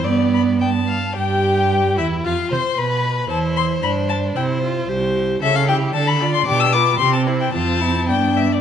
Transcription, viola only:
\new Staff \with { instrumentName = "Viola" } { \time 2/4 \key c \major \tempo 4 = 113 b4. r8 | g'4. e'8 | f'8 c''8 b'4 | e'4 d'4 |
e'8 f'8 g'4 | cis'8 e'8 d'8 f'8 | d'8 f'8 c'8 e'8 | c'4 b4 | }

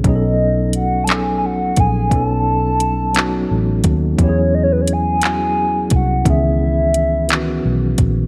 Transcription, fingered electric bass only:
\new Staff \with { instrumentName = "Fingered electric bass" } { \clef bass \time 6/8 \key b \mixolydian \tempo 4. = 58 b,,2~ b,,8 ais,,8 | b,,2 a,,8 dis,8 | e,2~ e,8 c,8 | cis,2 b,,8 ais,,8 | }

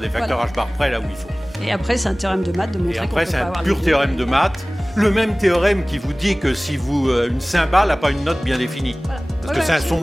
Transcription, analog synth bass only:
\new Staff \with { instrumentName = "Analog synth bass" } { \clef bass \time 4/4 \key ees \dorian \tempo 4 = 120 ees,8. bes,,4 bes,,8. bes,,8 aes,8 des,8~ | des,8. f,4 f,8. f,8 des,4 | c,8. ges,4 ges,8. ges,8 c,4 | bes,,8. f,4 f,8. f,8 bes,,4 |
ees,8. ees8. ees8. ees,16 ees,4 des,8 | }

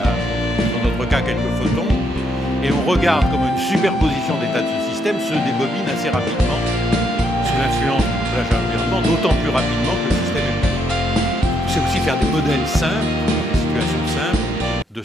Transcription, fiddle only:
\new Staff \with { instrumentName = "Fiddle" } { \time 4/4 \key bes \lydian \tempo 4 = 113 d''4. bes'8 c''8 d''4 r8 | r4. f''8 g''4 g''4 | e''4. e''8 g''8 f''4 d''16. c''32 | d''8 f''4 g''4. f''4 |
f''4 e''8 d''2 d''8 | d''8 f''4 g''2 f''8 | ees''8 ees''4 r2 d''8 | }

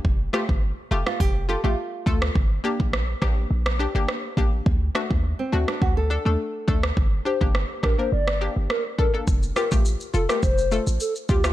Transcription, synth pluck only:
\new Staff \with { instrumentName = "Synth pluck" } { \time 4/4 \key g \minor \tempo 4 = 104 r8 <a f' g'>16 r8. <a f' g'>16 r8. <f' g'>16 <a f' g'>16 r8 <a f' a'>16 r16 | r8 <bes d' g'>16 r8. <bes d' g'>16 r8. <d' g'>16 <bes d' g'>16 r8 <bes d' g'>16 r16 | r8 <a d' fis'>16 r8. <a d' fis'>16 r8. <d' a'>16 <a d' a'>16 r8 <a d' a'>16 r16 | r8 <d' g'>16 <bes d' g'>16 r8 <d' g'>16 <bes d' bes'>16 r8 <bes d' g'>16 r8. <d' a'>16 <bes d' a'>16 |
r8 <f' g'>16 <a f' g'>16 r8 <f' a'>16 <a f' g'>16 r8 <a f' a'>16 r8. <f' g'>16 <a f' g'>16 | }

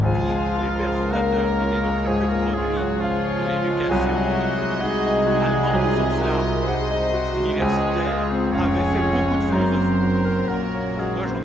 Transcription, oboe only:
\new Staff \with { instrumentName = "Oboe" } { \time 4/4 \key des \major \tempo 4 = 64 f'4 bes'4 aes'16 bes'16 aes'16 ges'16 f'4 | ges'4 aes'2~ aes'8 r8 | aes'8. c''16 des''4 c''4 bes'8 aes'16 c''16 | }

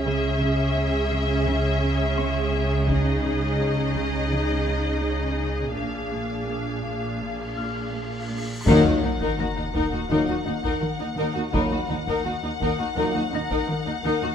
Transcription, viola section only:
\new Staff \with { instrumentName = "Viola section" } { \time 4/4 \tempo 4 = 84 << { gis'1~ | gis'1 | gis'2.~ gis'8 r8 | r1 |
r1 | } \\ { cis'1 | dis'1 | d'2.~ d'8. r16 | ees'16 ees'16 ees'16 ees'16 ees'16 ees'16 ees'16 ees'16 ees'16 ees'16 ees'16 ees'16 r16 ees'16 ees'16 ees'16 |
ees'16 ees'16 ees'16 ees'16 ees'16 ees'16 ees'16 ees'16 ees'16 ees'16 ees'16 ees'16 r16 ees'16 ees'16 ees'16 | } >> }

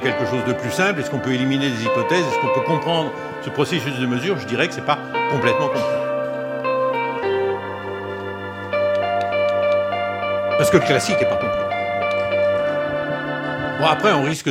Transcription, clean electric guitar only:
\new Staff \with { instrumentName = "Clean electric guitar" } { \time 12/8 \key g \mixolydian \tempo 4. = 67 d'2 r4 c''16 bes'16 c''16 bes'16 c''16 bes'16 a'4.~ | a'4. r4 bes'8 c''8 d''4. c''8 bes'8 | g'8 r2 d''8 f''8 d''8 d''8 f''8 d''8 d''8 | f''8 d''8 d''8 f''8 d''8 d''2. r8 | }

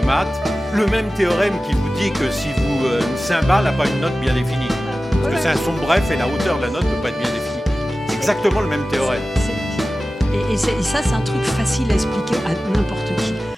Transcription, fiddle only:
\new Staff \with { instrumentName = "Fiddle" } { \time 4/4 \key g \major \tempo 4 = 142 d''2~ d''8 g'4 b'8 | b'8.~ b'32 c''32 d''8 e''4. d''4 | c''4 c''8 g'8 g'8 g'4 b'8~ | b'4 b'8 d''8 e''8. d''8. b'8 |
d''8 d''4. d''8 a'4 b'8 | b'4 d''8 e''4. d''8 c''8 | b'4 b'8 g'4 g'4 b'8 | b'4 \tuplet 3/2 { d''4~ d''16 b'16 } c''4. b'8 | }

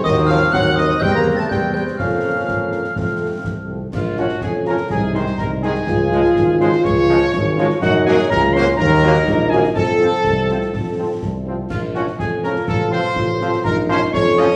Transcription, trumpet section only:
\new Staff \with { instrumentName = "Trumpet section" } { \time 2/4 \key bes \minor \tempo 4 = 124 ees''8 f''8 ges''8 ees''8 | g''16 bes''8 a''16 g''8 g''8 | f''2~ | f''4. r8 |
f'8 ges'8 aes'8 bes'8 | aes'8 c''8 bes'8 aes'8~ | aes'4. c''8 | des''2 |
ges'8 aes'8 bes'8 c''8 | bes'4. aes'8 | a'2~ | a'4 r4 |
f'8 ges'8 aes'8 bes'8 | a'8 c''4. | bes'8 c''8 des''8 ees''8 | }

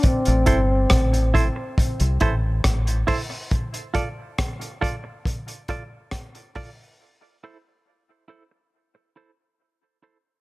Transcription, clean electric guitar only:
\new Staff \with { instrumentName = "Clean electric guitar" } { \time 4/4 \key a \phrygian \tempo 4 = 69 r8 <e' a' c''>8 r8 <e' a' c''>8 r8 <e' a' c''>8 r8 <e' a' c''>8 | r8 <f' a' d''>8 r8 <f' a' d''>8 r8 <f' a' d''>8 r8 <f' a' d''>8 | r8 <e' a' c''>8 r8 <e' a' c''>8 r8 <e' a' c''>8 r8 <e' a' c''>8 | }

